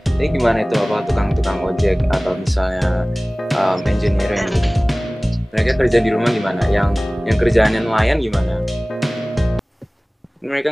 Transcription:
0.06 F1 F3 C4 G4 G#4 D#5, kick, closed hi-hat
0.40 F5, closed hi-hat
0.61 F3 C4 G4 G#4 D#5
0.74 snare, closed hi-hat
1.08 G#1 F3 C4 G4 G#4 D#5, kick, closed hi-hat
1.31 kick
1.44 F3 C4 G4 G#4 D#5, closed hi-hat
1.66 muted fingered electric bass stroke
1.77 F1 D#5, kick, closed hi-hat
2.00 kick
2.13 snare, closed hi-hat
2.47 kick, closed hi-hat
2.82 A#1 A#2 A#3 G#4 C5 D#5, kick, closed hi-hat
3.15 D#5, closed hi-hat
3.38 A#2 A#3 G#4 C5 D#5
3.50 snare, closed hi-hat
3.85 A#1 A#2 A#3 G#4 C5 D#5, kick, open hi-hat
4.07 kick
4.18 A#2 A#3 G#4 C5 D#5, closed hi-hat
4.41 muted fingered electric bass stroke
4.55 G#1 F5, kick, closed hi-hat
4.75 kick, closed hi-hat
4.89 D#5, snare, closed hi-hat
5.23 A#1, closed hi-hat
5.58 F1 F3 C4 G4 G#4 D#5, kick, closed hi-hat
5.92 F5, closed hi-hat
6.13 F3 C4 G4 G#4 D#5
6.26 snare, closed hi-hat
6.60 G#1 F3 C4 G4 G#4 D#5, kick, closed hi-hat
6.83 kick
6.96 F3 C4 G4 G#4 D#5, closed hi-hat
7.17 muted fingered electric bass stroke
7.30 F1 D#5, kick, closed hi-hat
7.52 kick
7.65 snare, closed hi-hat
7.98 kick, closed hi-hat
8.33 A#1 A#2 A#3 G#4 C5 D#5, kick, closed hi-hat
8.68 D#5, closed hi-hat
8.90 A#2 A#3 G#4 C5 D#5
9.02 snare, closed hi-hat
9.36 A#1 A#2 A#3 G#4 C5 D#5, kick, closed hi-hat

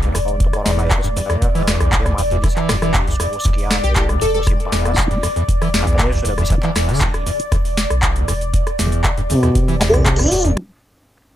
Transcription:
Already playing: B1 D5
0.03 E2, closed hi-hat, shaker
0.15 E1 E2, cross-stick, open hi-hat, shaker
0.28 closed hi-hat, shaker
0.40 kick, closed hi-hat, shaker
0.53 cross-stick, closed hi-hat, shaker
0.65 E1 E2, snare, open hi-hat, shaker
0.79 closed hi-hat, shaker
0.91 E1, kick, cross-stick, clap, closed hi-hat, shaker
1.04 E1 G2, closed hi-hat, shaker
1.16 E2, open hi-hat, shaker
1.30 E2, cross-stick, closed hi-hat, shaker
1.42 E1, kick, closed hi-hat, shaker
1.55 E3, open hi-hat, shaker
1.67 E2, cross-stick, snare, open hi-hat, shaker
1.80 B1, cross-stick, closed hi-hat, shaker
1.92 E1, kick, clap, closed hi-hat, shaker
2.06 E2, cross-stick, closed hi-hat, shaker
2.18 E1 E2, open hi-hat, shaker
2.31 E2, closed hi-hat, shaker
2.44 E3, kick, cross-stick, closed hi-hat, shaker
2.56 E3, clap, closed hi-hat, shaker
2.69 E1 E2, cross-stick, snare, open hi-hat, shaker
2.82 E3, cross-stick, closed hi-hat, shaker
2.94 E2, kick, clap, closed hi-hat, shaker
3.07 B1 E2, closed hi-hat, shaker
3.20 E2, cross-stick, open hi-hat, shaker
3.33 closed hi-hat, shaker
3.45 E1 E2, kick, closed hi-hat, shaker
3.58 open hi-hat, shaker
3.71 cross-stick, snare, open hi-hat, shaker
3.84 B1 G4, closed hi-hat, shaker
3.96 E1 G4, kick, clap, closed hi-hat, shaker
4.09 E2, cross-stick, closed hi-hat, shaker
4.21 E1 E2 A4, open hi-hat, shaker
4.34 A4, closed hi-hat, shaker
4.47 kick, cross-stick, closed hi-hat, shaker
4.60 closed hi-hat, shaker
4.72 E1 E2, snare, open hi-hat, shaker
4.85 cross-stick, closed hi-hat, shaker
4.98 E1, kick, clap, closed hi-hat, shaker
5.11 E1 G2, closed hi-hat, shaker
5.23 E2, cross-stick, open hi-hat, shaker
5.36 E2, closed hi-hat, shaker
5.48 E1, kick, closed hi-hat, shaker
5.62 E3, cross-stick, open hi-hat, shaker
5.74 E2, snare, open hi-hat, shaker
5.87 B1, closed hi-hat, shaker
5.99 E1, kick, cross-stick, clap, closed hi-hat, shaker
6.12 E2, closed hi-hat, shaker
6.25 E1 E2, open hi-hat, shaker
6.38 E2, cross-stick, closed hi-hat, shaker
6.50 E3, kick, closed hi-hat, shaker
6.63 E3, clap, closed hi-hat, shaker
6.76 E1 E2, cross-stick, snare, open hi-hat, shaker
6.89 D3, closed hi-hat, shaker
7.01 E1, kick, clap, closed hi-hat, shaker
7.14 E1, cross-stick, closed hi-hat, shaker
7.26 E2, open hi-hat, shaker
7.40 closed hi-hat, shaker
7.52 E1 E2, kick, cross-stick, closed hi-hat, shaker
7.65 open hi-hat, shaker
7.77 snare, open hi-hat, shaker
7.90 B1, cross-stick, closed hi-hat, shaker
8.03 E1, kick, clap, closed hi-hat, shaker
8.16 E2, closed hi-hat, shaker
8.28 E1 E2, cross-stick, open hi-hat, shaker
8.41 closed hi-hat, shaker
8.54 kick, closed hi-hat, shaker
8.67 cross-stick, closed hi-hat, shaker
8.79 E1 E2, snare, open hi-hat, shaker
8.92 closed hi-hat, shaker
9.04 E1, kick, cross-stick, clap, closed hi-hat, shaker
9.17 E1 G2, closed hi-hat, shaker
9.30 E2, open hi-hat, shaker
9.43 E2, cross-stick, closed hi-hat, shaker
9.55 E1, kick, closed hi-hat, shaker
9.68 E3, open hi-hat, shaker
9.81 E2, cross-stick, snare, open hi-hat, shaker
9.94 B1, cross-stick, closed hi-hat, shaker
10.06 E1, kick, clap, closed hi-hat, shaker
10.19 E2, cross-stick, closed hi-hat, shaker
10.31 E1 E2, open hi-hat, shaker
10.45 E2, closed hi-hat, shaker

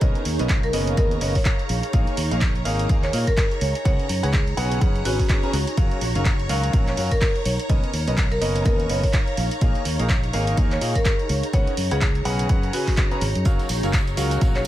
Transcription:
Already playing: D#4 G#4 C#5 F5 A#5
0.01 B1 B2 C#4 A#4 B4 D#5, kick, closed hi-hat
0.15 closed hi-hat
0.25 D#2, open hi-hat
0.39 B1 B2 C#4 A#4 B4 D#5, closed hi-hat
0.49 kick, clap, closed hi-hat
0.63 A#4, closed hi-hat
0.73 F#1 B2 C#4 A#4 B4 D#5, open hi-hat
0.87 closed hi-hat
0.97 D#2 B2 C#4 A#4 B4 D#5, kick, closed hi-hat
1.11 closed hi-hat
1.21 F#1 B2 C#4 A#4 B4 C#5 D#5, open hi-hat
1.35 C#5, kick, open hi-hat
1.45 kick, clap, closed hi-hat
1.59 closed hi-hat
1.69 A#1, open hi-hat
1.83 closed hi-hat
1.93 A#1 A#3 D#4 G#4 A#4 F5, kick, closed hi-hat
2.07 closed hi-hat
2.17 D#2, open hi-hat
2.31 A#1 A#3 D#4 G#4 A#4 F5, closed hi-hat
2.41 kick, clap, closed hi-hat
2.55 closed hi-hat
2.65 G#1 A#3 D#4 G#4 A#4 F5, open hi-hat
2.79 closed hi-hat
2.89 D#2 A#3 D#4 G#4 A#4 F5, kick, closed hi-hat
3.03 C#5, clap, closed hi-hat
3.13 A#2 A#3 D#4 G#4 A#4 F5, open hi-hat
3.27 A#4, kick, closed hi-hat
3.37 kick, clap, closed hi-hat
3.51 closed hi-hat
3.61 C#2 C#5, open hi-hat
3.75 closed hi-hat
3.85 C#2 C#3 C#4 G#4 B4 C#5 F#5, kick, closed hi-hat
3.99 closed hi-hat
4.09 F#2, open hi-hat
4.23 C#2 C#3 C#4 G#4 B4 F#5, closed hi-hat
4.33 kick, clap, closed hi-hat
4.47 closed hi-hat
4.57 B1 C#3 C#4 G#4 B4 F#5, open hi-hat
4.72 closed hi-hat
4.81 C#3 C#4 G#4 B4 F#5, kick, closed hi-hat
4.96 closed hi-hat
5.05 G#1 C#3 C#4 F#4 G#4 B4 G#5, open hi-hat
5.19 kick, open hi-hat
5.29 kick, clap, closed hi-hat
5.43 C#3 C#4 G#4 B4 A#5, closed hi-hat
5.53 C#2, open hi-hat
5.67 closed hi-hat
5.77 F#1 F#3 C#4 D#4 F#4 A#4 F5, kick, closed hi-hat
5.91 closed hi-hat
6.01 A#1, open hi-hat
6.15 F#1 F#3 C#4 F#4 A#4 F5, closed hi-hat
6.20 G#4
6.25 C#5, kick, clap, closed hi-hat
6.39 closed hi-hat
6.49 C#2 F#3 C#4 F#4 A#4 F5, open hi-hat
6.54 F5
6.63 closed hi-hat
6.73 A#1 F#3 C#4 F#4 A#4 F5, kick, closed hi-hat
6.87 C#5, clap, closed hi-hat
6.97 F#2 F#3 C#4 F#4 A#4 F5, open hi-hat
7.11 A#4, kick, closed hi-hat
7.21 A#4, kick, clap, closed hi-hat
7.36 closed hi-hat
7.45 B1 C#5, open hi-hat
7.59 closed hi-hat
7.69 B1 B2 C#4 A#4 B4 D#5, kick, closed hi-hat
7.84 closed hi-hat
7.93 D#2, open hi-hat
8.07 B1 B2 C#4 A#4 B4 D#5, closed hi-hat
8.17 kick, clap, closed hi-hat
8.32 A#4, closed hi-hat
8.41 F#1 B2 C#4 A#4 B4 D#5, open hi-hat
8.56 closed hi-hat
8.65 D#2 B2 C#4 A#4 B4 D#5, kick, closed hi-hat
8.80 closed hi-hat
8.89 F#1 B2 C#4 A#4 B4 C#5 D#5, open hi-hat
9.04 C#5, kick, open hi-hat
9.13 kick, clap, closed hi-hat
9.28 closed hi-hat
9.37 A#1, open hi-hat
9.51 closed hi-hat
9.61 A#1 A#3 D#4 G#4 A#4 F5, kick, closed hi-hat
9.75 closed hi-hat
9.85 D#2, open hi-hat
9.99 A#1 A#3 D#4 G#4 A#4 F5, closed hi-hat
10.09 kick, clap, closed hi-hat
10.23 closed hi-hat
10.33 G#1 A#3 D#4 G#4 A#4 F5, open hi-hat
10.47 closed hi-hat
10.57 D#2 D#4 G#4 A#4 F5, kick, closed hi-hat
10.71 C#5, clap, closed hi-hat
10.81 A#2 A#3 D#4 G#4 A#4 F5, open hi-hat
10.95 A#4, kick, closed hi-hat
11.05 A#4, kick, clap, closed hi-hat
11.19 closed hi-hat
11.29 C#2 C#5, open hi-hat
11.43 closed hi-hat
11.53 C#2 C#3 C#4 G#4 B4 C#5 F#5, kick, closed hi-hat
11.67 closed hi-hat
11.77 F#2, open hi-hat
11.91 C#2 C#3 C#4 G#4 B4 F#5, closed hi-hat
12.01 kick, clap, closed hi-hat
12.15 closed hi-hat
12.25 B1 C#3 C#4 G#4 B4 F#5, open hi-hat
12.39 closed hi-hat
12.49 F#2 C#3 C#4 G#4 B4 F#5, kick, closed hi-hat
12.63 closed hi-hat
12.73 C#3 C#4 F#4 G#4 B4 G#5, open hi-hat
12.87 kick, clap, open hi-hat
12.97 kick, clap, closed hi-hat
13.11 C#3 C#4 G#4 B4 A#5, closed hi-hat
13.21 G#1, open hi-hat
13.35 F#2, closed hi-hat
13.45 F#1 F#3 C#4 F#4 A#4 C#5 F5 A#5, kick, closed hi-hat, tambourine
13.59 closed hi-hat, tambourine
13.69 A#1, open hi-hat, tambourine
13.83 F#1 F#3 C#4 F#4 A#4 F5, closed hi-hat, tambourine
13.89 F5
13.93 kick, clap, closed hi-hat, tambourine
14.07 closed hi-hat, tambourine
14.17 C#2 F#3 C#4 F#4 A#4 F5, open hi-hat, tambourine
14.31 closed hi-hat, tambourine
14.41 F#3 C#4 F#4 A#4 F5, kick, closed hi-hat, tambourine
14.55 C#5, clap, closed hi-hat, tambourine

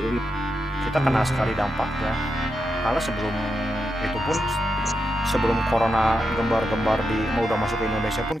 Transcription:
Already playing: G1 G2
0.12 E4
0.31 D4
0.51 E4
0.71 D4
0.91 D#1 D#2 G5
1.12 G4
1.32 G3
1.52 C4
1.71 D4
1.91 C4
2.11 D4 F5
2.31 C4
2.50 F1 F2 D#5
2.70 F4
2.91 A3
3.12 C4
3.32 D4
3.52 C4
3.72 D4
3.93 C4
4.13 G1 G2 A#5
4.34 F4
4.55 G3
4.74 A#3
4.94 C4
5.14 A#3
5.34 C4 A5
5.55 A#3
5.76 D#1 D#2 G5
5.97 D#4
6.16 G3 A#4
6.37 C4
6.56 D4
6.77 C4
6.98 D4 C5
7.21 C4
7.41 D1 D2 F5
7.62 F4
7.81 A#3
8.01 D4
8.21 D#4

